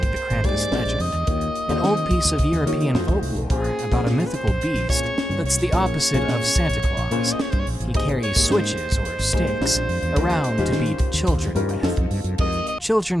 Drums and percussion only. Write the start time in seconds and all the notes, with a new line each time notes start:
0.03 kick, closed hi-hat
0.16 closed hi-hat
0.30 closed hi-hat
0.44 kick, closed hi-hat
0.58 snare, closed hi-hat
0.72 snare
0.85 closed hi-hat
1.00 open hi-hat
1.13 closed hi-hat
1.27 kick, closed hi-hat
1.41 closed hi-hat
1.55 closed hi-hat
1.69 snare, closed hi-hat
1.84 snare
1.97 closed hi-hat
2.11 kick, closed hi-hat
2.25 closed hi-hat
2.38 kick, closed hi-hat
2.53 snare, closed hi-hat
2.67 closed hi-hat
2.81 closed hi-hat
2.95 snare
3.08 kick, closed hi-hat
3.23 open hi-hat
3.36 closed hi-hat
3.50 kick, closed hi-hat
3.64 closed hi-hat
3.79 closed hi-hat
3.92 kick, snare, closed hi-hat
4.07 snare
4.20 closed hi-hat
4.34 closed hi-hat
4.47 kick, closed hi-hat
4.61 closed hi-hat
4.76 snare, closed hi-hat
4.89 kick, closed hi-hat
5.03 closed hi-hat
5.18 snare
5.31 closed hi-hat
5.45 open hi-hat
5.59 closed hi-hat
5.72 kick, closed hi-hat
5.86 closed hi-hat
6.00 closed hi-hat
6.14 closed hi-hat
6.29 snare
6.41 closed hi-hat
6.55 kick, closed hi-hat
6.69 closed hi-hat
6.83 kick, closed hi-hat
6.97 closed hi-hat
7.11 closed hi-hat
7.25 snare, closed hi-hat
7.39 snare
7.52 kick, closed hi-hat
7.67 open hi-hat
7.81 closed hi-hat
7.94 kick, closed hi-hat
8.09 closed hi-hat
8.23 closed hi-hat
8.36 kick, closed hi-hat
8.51 snare
8.64 closed hi-hat
8.78 closed hi-hat
8.92 kick, closed hi-hat
9.05 closed hi-hat
9.19 closed hi-hat
9.33 kick, closed hi-hat
9.47 closed hi-hat
9.62 snare
9.75 closed hi-hat
9.89 open hi-hat
10.03 closed hi-hat
10.16 kick, closed hi-hat
10.30 closed hi-hat
10.44 closed hi-hat
10.58 snare, closed hi-hat
10.72 snare
10.86 closed hi-hat
10.99 kick, closed hi-hat
11.13 closed hi-hat
11.27 kick, closed hi-hat
11.41 snare, closed hi-hat
11.56 closed hi-hat
11.69 closed hi-hat
11.83 snare
11.96 kick, closed hi-hat
12.11 open hi-hat
12.24 closed hi-hat
12.38 kick, crash
12.52 closed hi-hat
12.67 closed hi-hat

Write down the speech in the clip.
with the Krampus legend, an old piece of European folklore about a mythical beast that's the opposite of Santa Claus. He carries switches or sticks around to beat children with. Children